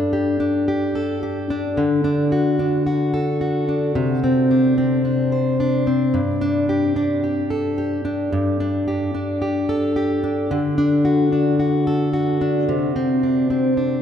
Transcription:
steel-string acoustic guitar
Already playing: G2 D4 G4 A4
0.13 G4
0.40 D4
0.68 G4
0.95 A4
1.23 G4
1.50 D4
1.77 D3
2.04 D4
2.32 F#4
2.59 D4
2.86 F#4
3.14 A4
3.41 F#4
3.69 D4
3.95 C3
4.24 C4
4.51 D4
4.78 C4
5.05 D4
5.32 C5
5.60 D4
5.87 C4
6.14 G2
6.41 D4
6.69 G4
6.96 D4
7.24 G4
7.50 A4
7.78 G4
8.05 D4
8.33 G2
8.60 D4
8.88 G4
9.14 D4
9.42 G4
9.69 A4
9.96 G4
10.24 D4
10.51 D3
10.78 D4
11.05 F#4
11.32 D4
11.60 F#4
11.87 A4
12.13 F#4
12.41 D4
12.69 C3
12.96 C4
13.23 D4
13.50 C4
13.77 D4

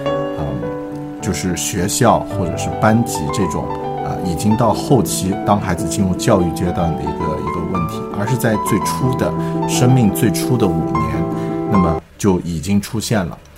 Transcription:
grand piano
0.06 D3 B3 G4 C#5
0.36 D3
0.62 D3 B4
0.91 D3
1.20 D3 A3 A4
1.48 D3
1.76 D3
2.04 D3 E5
2.30 G2 D5
2.45 E5
2.51 D3 B3 G4
2.60 G5
2.69 D3 B3 G4 F#5
2.87 D3 B3 G4 G5
3.06 D3 B3 G4
3.15 A5
3.25 D3 B3 G4
3.29 C6
3.42 D2 B5
3.61 D3 B3 G4
3.70 A5
3.79 D3 B3 G4
3.84 G5
3.97 D3 B3 G4 F#5
4.16 D3 B3 G4
4.24 G5
4.34 D3 B3 G4
4.51 C2 A5
4.72 E3 A3 E4
4.89 E3 A3 E4
5.07 E3 A3 E4
5.24 E3 A3 E4
5.32 F#5
5.43 E3 A3 E4
5.59 C2 E5
5.78 E3 A3 E4
5.97 E3 A3 E4
6.14 E3 A3 E4
6.31 E3 A3 E4
6.39 G5
6.50 E3 A3 E4
6.67 D2 F#5
6.79 G5
6.86 F#3 A3 A4
7.04 F#3 A3 A4 A5
7.20 F#3 A3 A4 B5
7.38 F#3 A3 A4
7.47 C6
7.57 F#3 A3 A4
7.74 A2 D6
7.92 F#3 A3 A4
8.10 F#3 A3 A4
8.27 F#3 A3 A4 A5
8.46 F#3 A3 A4
8.54 B5
8.65 F#3 A3 A4 C6
8.81 E2 B5
9.01 E3 E4 G4
9.18 E3 E4 G4
9.37 E3 E4 G4
9.54 E3 E4 G4
9.62 A5
9.72 E3 E4 G4 F#5
9.89 B2 G5
10.08 E3 E4 G4
10.25 E3 E4 G4
10.43 E3 E4 G4
10.60 E3 E4 G4
10.78 E3 E4 G4
10.95 A2 C6
11.13 E3 E4 G4
11.31 E3 E4 G4
11.49 E3 E4 G4
11.67 E3 E4 G4
11.74 C6
11.84 E3 E4 G4

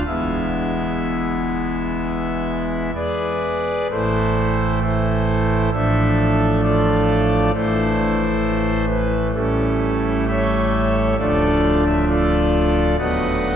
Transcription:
pipe organ
0.07 E1 E2 G#3 B3 E4 E5
2.95 G#4 B4 D5
3.90 A1 A2 E3 A3 E4 A4 C5
4.82 E4 A4 C5
5.73 A1 A2 F3 A3 D4 A4 E5
6.64 F4 A4 D5
7.54 A1 A2 E3 A3 E4 A4 C5
8.89 B4
9.34 A1 A2 G3 A3 C#4 E4 A4
10.28 A4 C#5 E5
11.19 D1 D2 F3 A3 D4 F4 A4 D5
11.86 E5
12.09 F4 A4 D5
12.99 D#1 D#2 F#3 A3 B3 B4 D#5 F#5

